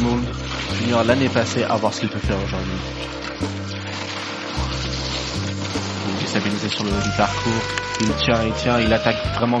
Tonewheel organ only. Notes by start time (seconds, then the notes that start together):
Already playing: C4 D4 E4 A#4
2.23 D4 E4 A#4 C5
6.91 B3 F4 G4 A4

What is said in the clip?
Monde junior l'année passée, à voir ce qu'il peut faire aujourd'hui. Il est déstabilisé sur le haut du parcours. Il tient, il tient, il attaque vraiment